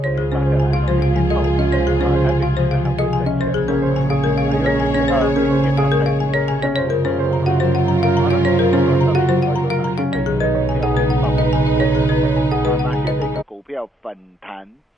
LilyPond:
<<
  \new Staff \with { instrumentName = "Marimba" } { \time 3/4 \key des \major \tempo 4 = 107 des''16 aes'16 c''16 r16 aes''16 f''16 c''16 f''16 aes''16 ees''16 aes''16 ees''16 | des''16 aes'16 c''16 r16 aes''16 f''16 c''16 f''16 aes''16 ees''16 aes''16 ees''16 | c''16 aes'16 bes'16 r16 aes''16 f''16 bes'16 f''16 aes''16 des''16 aes''16 des''16 | c''16 aes'16 bes'16 r16 aes''16 f''16 bes'16 f''16 aes''16 des''16 aes''16 des''16 |
des''16 bes'16 c''16 r16 bes''16 ges''16 c''16 ges''16 bes''16 f''16 bes''16 f''16 | des''16 bes'16 c''16 r16 bes''16 ges''16 c''16 ges''16 bes''16 f''16 bes''16 f''16 | des''16 aes'16 ces''16 r16 aes''16 ges''16 ces''16 ges''16 aes''16 ees''16 aes''16 ees''16 | des''16 aes'16 ces''16 r16 aes''16 ges''16 ces''16 ges''16 aes''16 ees''16 aes''16 ees''16 | }
  \new Staff \with { instrumentName = "Grand piano" } { \time 3/4 \key des \major c''16 r16 des'16 c''16 r16 f'16 r8. aes'16 r16 des'16 | c''16 r16 des'16 c''16 r16 f'16 r8. aes'16 r16 des'16 | c''16 r16 des'16 c''16 r16 aes'16 r8. bes'16 r16 des'16 | c''16 r16 des'16 c''16 r16 aes'16 r8. bes'16 r16 des'16 |
c''16 r16 des'16 c''16 r16 ges'16 r8. bes'16 r16 des'16 | c''16 r16 des'16 c''16 r16 ges'16 r8. bes'16 r16 des'16 | des''16 r16 ees'16 des''16 r16 aes'16 r8. ces''16 r16 ees'16 | des''16 r16 ees'16 des''16 r16 aes'16 r8. ces''16 r16 ees'16 | }
  \new Staff \with { instrumentName = "String section" } { \time 3/4 \key des \major <f' aes'>2.~ | <f' aes'>2~ <f' aes'>8. r16 | <aes' des''>2.~ | <aes' des''>2~ <aes' des''>8. r16 |
<f' bes'>2.~ | <f' bes'>2~ <f' bes'>8. r16 | <ees' ces''>2.~ | <ees' ces''>2~ <ees' ces''>8. r16 | }
  \new Staff \with { instrumentName = "French horn" } { \time 3/4 \key des \major f'2.~ | f'2~ f'8. r16 | des'2.~ | des'2~ des'8. r16 |
f'2.~ | f'2~ f'8. r16 | ees'2.~ | ees'2~ ees'8. r16 | }
  \new Staff \with { instrumentName = "Harp" } { \clef bass \time 3/4 \key des \major <ces' ees'>16 des16 c'8 c16 c'16 f8 f8 c8~ | c16 des16 c'8 c16 c'16 f8 f8 c8 | r16 des16 bes8 bes,8 aes8 aes4~ | aes16 des4~ des16 aes8 aes8 c8 |
r16 des16 c'8 c16 c'16 ges8 ges8 c8~ | c16 des16 c'8 c16 c'16 ges8 ges8 c8 | r16 ees16 ces'8 des16 ees'16 aes8 aes8 des8~ | des16 ees8. des8 aes8 aes8 des8 | }
  \new Staff \with { instrumentName = "Double bass" } { \clef bass \time 3/4 \key des \major des,2.~ | des,2. | bes,,2.~ | bes,,2. |
ges,2.~ | ges,2. | ces,2.~ | ces,2. | }
>>